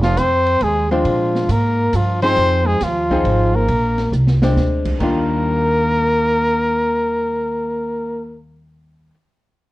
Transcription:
Already playing: F1
0.02 F3 F4, snare
0.17 F2 C4 C5, kick, hi-hat pedal, ride
0.47 ride
0.61 D#2 G#3 G#4, kick, ride
0.90 F3 G#3 C4 D4 F4
1.04 A#2, kick, ride
1.35 snare
1.48 G#2 A#3 A#4, kick, hi-hat pedal, ride
1.93 G2 F3 F4, kick, hi-hat pedal, ride
2.22 F3 C4 D#4 G#4 C5, ride
2.37 F2, kick, ride
2.67 G#3 G#4
2.81 D#2 F3 F4, kick, snare, hi-hat pedal, ride
3.10 F3 C4 D#4 G#4, kick
3.24 G#1, kick, ride
3.55 A#3 A#4
3.68 A#1, kick, ride
3.98 snare, ride
4.12 C2, hi-hat pedal
4.27 snare
4.42 G#3 C4 D4, snare
4.56 D2, snare
4.85 kick, crash
5.00 D#2 D#3 G3 A#3 D4 F4 A#4, kick, crash

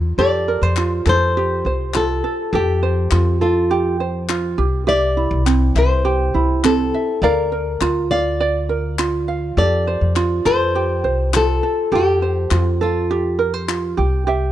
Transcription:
Already playing: E2 F4 A#4 D5
0.18 F2 G4 A4 D5
0.48 A#4
0.62 F2 C5
0.76 F4, clap
1.06 F2 A4 C5, clap
1.37 G4
1.65 C2 C5
1.94 F4 A4, clap
2.24 A4
2.53 F2 G4 A4
2.83 C5
3.11 F2 F4, clap
3.41 F4 A4
3.71 G4
4.00 C5
4.29 F4, clap
4.58 C2 G4
4.87 G4 D5 E5
5.17 E4
5.31 C2
5.46 C4, clap
5.75 C2 C5 E5, clap
6.05 G4
6.34 C2 E4
6.64 C4 A4, clap
6.94 E5
7.22 D2 A#4 D5 F5
7.52 A#4
7.81 D2 F4, clap
8.11 D5 F5
8.40 D5
8.69 A#4
8.99 F4, clap
9.28 F5
9.57 F2 G4 A4 D5
9.87 C5
10.01 F2
10.16 F4, clap
10.45 F2 A4 C5, clap
10.75 G4
11.04 C2 C5
11.33 F4 A4, clap
11.63 A4
11.92 F2 G4 A4
12.22 C5
12.51 F2 F4, clap
12.59 F4
12.81 F4 A4
13.11 G4
13.39 A#4
13.54 C5
13.68 F4, clap
13.97 C2 G4
14.27 G4 E5

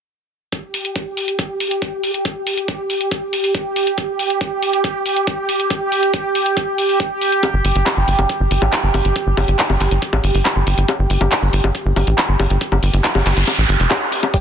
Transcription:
0.52 G4, kick, closed hi-hat
0.74 open hi-hat
0.85 closed hi-hat
0.96 kick, closed hi-hat
1.17 open hi-hat
1.28 closed hi-hat
1.39 kick, closed hi-hat
1.60 open hi-hat
1.71 closed hi-hat
1.82 kick, closed hi-hat
2.04 open hi-hat
2.14 closed hi-hat
2.25 kick, closed hi-hat
2.47 open hi-hat
2.57 closed hi-hat
2.68 kick, closed hi-hat
2.90 open hi-hat
3.01 closed hi-hat
3.11 kick, closed hi-hat
3.33 open hi-hat
3.44 open hi-hat
3.55 kick, closed hi-hat
3.76 open hi-hat
3.87 closed hi-hat
3.98 kick, closed hi-hat
4.19 open hi-hat
4.30 closed hi-hat
4.41 kick, closed hi-hat
4.63 open hi-hat
4.73 closed hi-hat
4.84 kick, closed hi-hat
5.06 open hi-hat
5.16 closed hi-hat
5.27 kick, closed hi-hat
5.49 open hi-hat
5.60 closed hi-hat
5.70 kick, closed hi-hat
5.92 open hi-hat
6.03 closed hi-hat
6.14 kick, closed hi-hat
6.35 open hi-hat
6.46 closed hi-hat
6.57 kick, closed hi-hat
6.78 open hi-hat
6.89 open hi-hat
7.00 kick, closed hi-hat
7.22 open hi-hat
7.32 closed hi-hat
7.43 kick, closed hi-hat, high bongo
7.54 G1
7.65 G1, open hi-hat
7.75 G1, closed hi-hat
7.86 kick, clap, closed hi-hat, high bongo
7.97 G1
8.08 G1, open hi-hat
8.19 G1, closed hi-hat, high bongo
8.29 kick, closed hi-hat
8.40 G1
8.51 G1, open hi-hat
8.62 A1, closed hi-hat, high bongo
8.73 kick, clap, closed hi-hat
8.83 G1
8.94 G1, open hi-hat, high bongo
9.05 G1, closed hi-hat
9.16 kick, closed hi-hat
9.27 G1
9.37 G1, open hi-hat, high bongo
9.48 G1, closed hi-hat
9.59 kick, clap, closed hi-hat
9.70 G1, high bongo
9.81 G1, clap, open hi-hat
9.91 G1, closed hi-hat
10.02 kick, closed hi-hat
10.13 A1, high bongo
10.24 G1, open hi-hat
10.35 G1, open hi-hat
10.45 kick, clap, closed hi-hat, high bongo
10.56 G1
10.67 G1, open hi-hat
10.78 G1, closed hi-hat
10.88 kick, closed hi-hat, high bongo
10.99 G1
11.10 G1, open hi-hat
11.21 G1, closed hi-hat, high bongo
11.32 kick, clap, closed hi-hat
11.42 G1
11.53 G1, open hi-hat
11.64 G1, closed hi-hat, high bongo
11.75 kick, closed hi-hat
11.86 G1
11.96 G1, open hi-hat, high bongo
12.07 A1, closed hi-hat
12.18 kick, clap, closed hi-hat
12.29 G1
12.40 G1, open hi-hat, high bongo
12.50 G1, closed hi-hat
12.61 kick, closed hi-hat, noise sweep
12.72 G1, high bongo
12.83 G1, open hi-hat
12.94 G1, closed hi-hat
13.04 kick, clap, closed hi-hat
13.15 G1, high bongo
13.26 G1, clap, open hi-hat
13.37 G1, closed hi-hat
13.47 kick, closed hi-hat, high bongo
13.58 A1
13.69 G1, open hi-hat
13.80 F1, open hi-hat
13.91 clap, closed hi-hat, high bongo
14.12 open hi-hat
14.23 closed hi-hat, high bongo
14.34 G3 G4, kick, closed hi-hat, crash, high bongo

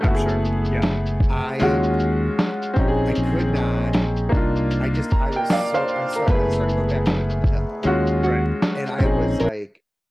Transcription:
0.01 A3 B3, kick, closed hi-hat, shaker
0.05 F#1 E4 F#4
0.15 G#4
0.28 shaker
0.45 shaker
0.65 shaker
0.82 snare, closed hi-hat, shaker
1.06 shaker
1.20 kick, shaker
1.59 D#2 G#3 C#4 F4 F#4, closed hi-hat, shaker
1.83 shaker
1.99 shaker
2.39 snare, closed hi-hat, shaker
2.62 shaker
2.74 A#1 C4 C#4, kick, shaker
2.79 D#4 G4
2.88 G#4
3.15 A#1, closed hi-hat, shaker
3.39 shaker
3.56 shaker
3.93 snare, closed hi-hat, shaker
4.17 shaker
4.29 C2 A#3 D4, kick
4.33 D#4 F4, shaker
4.56 shaker
4.71 closed hi-hat, shaker
4.94 shaker
5.11 A#5, kick, shaker
5.32 shaker
5.36 G5
5.50 D5 F5, snare, closed hi-hat, shaker
5.74 C5 F5, shaker
5.88 shaker
6.12 A#4, shaker
6.27 F#1 A3 B3 B4, kick, closed hi-hat, shaker
6.32 E4 G#4
6.52 shaker
6.69 shaker
6.89 shaker
7.06 snare, closed hi-hat, shaker
7.30 shaker
7.44 kick, shaker
7.83 D#2 G#3 C#4 F4 F#4, closed hi-hat, shaker
8.07 shaker
8.23 F#4, shaker
8.62 snare, closed hi-hat, shaker
8.86 shaker
8.98 A#1 C4 C#4, kick, shaker
9.03 D#4 G#4
9.40 A#1 A#4, closed hi-hat, shaker

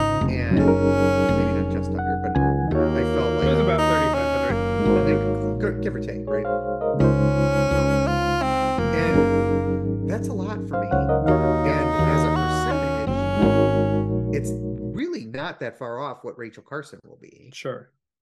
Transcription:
Already playing: G#1 C#3 C#4 D#4 F4 C5
0.21 F1
0.51 F#3 C#4
0.56 F#1 C#4 D#4 G#4
0.61 A4
0.68 A#4
1.29 F1
1.99 F#5
2.35 C#2 G#5
2.65 D#3 D#4
2.70 D#2 A#3 F4 F#4
2.75 C#5
3.42 D#2
3.78 D#4
4.14 C#4
4.50 F#1 A#3
4.79 G#3 D#4
4.84 G#1 F#4 A#4
4.89 C5
4.96 C#5
5.57 A#1
6.27 G#4 C#5
6.45 C5 F5
6.65 C2
6.81 A#4 D#5
6.94 C#3 G#3
6.99 C#2 C#4 D#4 F4
7.04 C5
7.71 C#2
8.07 F4
8.42 C4
8.78 F1 A#3
9.07 F#3 C#4
9.13 F#1 D#4 G#4
9.18 A#4
9.86 G#1
10.73 C5 F5
10.91 C#2 C#5 F#5
11.09 A#4 D#5
11.21 D#3 D#4
11.26 D#2 D#4 F#4 F5
11.31 C#5
11.99 D#2
12.36 F#4
12.72 C#4
13.07 F#1 C#4
13.37 G#3 D#4
13.41 G#1 F#4 A#4
13.46 C#5
14.14 A#1

